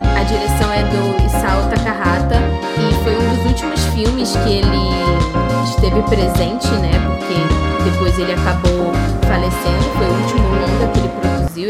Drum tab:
CC |x---------------|----------------|----------------|----------------|
HH |--oxx-oxx-oxx-ox|x-oxx-oxx-oxx-ox|x-oxx-oxx-oxx-ox|x-oxx-oxx-oxx-ox|
SD |----o-------o---|----o-------o---|----o-------o---|----o-------o---|
BD |o---o---o---o---|o---o---o---o---|o---o---o---o---|o---o---o---o---|

CC |----------------|
HH |x-oxx-oxx-oxx-ox|
SD |----o-------o---|
BD |o---o---o---o---|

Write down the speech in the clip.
A direção é do Isao Takahata e foi um dos últimos filmes que ele esteve presente, né? Porque depois ele acabou falecendo. Foi o último longa que ele produziu.